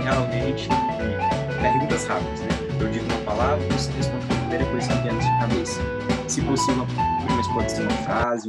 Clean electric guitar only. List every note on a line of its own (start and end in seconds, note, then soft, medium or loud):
0.10 0.39 E5 medium
0.70 0.88 A5 loud
0.89 0.99 E5 loud
0.99 1.18 B4 medium
1.19 1.29 A5 medium
1.29 1.48 E5 medium
1.48 1.59 B4 loud
1.58 1.78 A5 loud
1.80 1.90 E5 loud
1.89 2.07 B4 loud
2.07 2.66 A4 loud
4.30 4.50 G5 loud
4.50 4.60 E5 loud
4.60 4.79 B4 medium
4.79 4.88 G5 medium
4.89 5.08 E5 medium
5.09 5.19 B4 medium
5.19 5.38 A5 loud
5.39 5.47 D5 medium
5.47 5.66 B4 loud
5.67 6.26 B4 loud
6.58 6.69 B5 loud
6.98 7.18 A5 loud
7.18 7.28 G5 medium
7.28 7.48 B5 medium
7.48 7.59 A5 loud
7.59 7.78 E5 loud
7.78 7.88 B4 loud
7.89 8.08 G5 medium
8.08 8.18 E5 loud
8.19 8.24 A4 loud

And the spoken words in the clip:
realmente perguntas rápidas, né? Eu digo uma palavra e você responde com a primeira coisa que vier na sua cabeça. Se possível, uma palavra, mas pode ser uma frase,